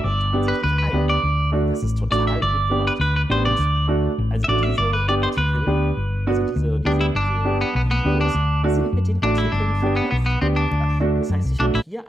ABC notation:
X:1
M:4/4
L:1/16
Q:1/4=202
K:G
V:1 name="Clean electric guitar"
d6 B2 B2 B4 d2- | d4 z8 d2 e2 | d6 B2 B2 B2 c2 d2- | d4 z6 z3/2 e/2 d2 e2 |
d2 B2 d2 c2 B8- | B12 D2 E2 | D6 B,2 B,2 B,4 D2- | D4 z8 D2 E2 |
D6 B,2 B,2 B,2 C2 D2- | D4 z8 D2 E2 |]
V:2 name="Upright piano"
z4 [B,DG]2 z6 [B,DG]2 z2 | z4 [A,DF]2 z6 [A,DF]2 z2 | z4 [B,DG]2 z6 [B,DG]2 z2 | z4 [A,DF]2 z6 [A,DF]2 z2 |
z4 [B,DG]2 z6 [B,DG]2 z2 | z4 [B,DF]2 z6 [B,DG]2 z2 | z4 [B,DG]2 z6 [B,DG]2 z2 | z4 [A,DF]2 z6 [A,DF]2 z2 |
z4 [B,DG]2 z6 [B,DG]2 z2 | z4 [A,DF]2 z6 [A,DF]2 z2 |]
V:3 name="Fingered electric bass" clef=bass
G,,,8 D,,4 D,,4 | D,,8 A,,,4 A,,,4 | G,,,8 D,,4 A,,,4 | D,,8 A,,,4 A,,,4 |
G,,,8 D,,4 D,,4 | G,,,8 D,,4 D,,4 | G,,,8 B,,,4 D,,4 | D,,8 F,,4 A,,,4 |
G,,,8 B,,,4 D,,4 | D,,8 F,,2 C,,2 B,,,2 A,,,2 |]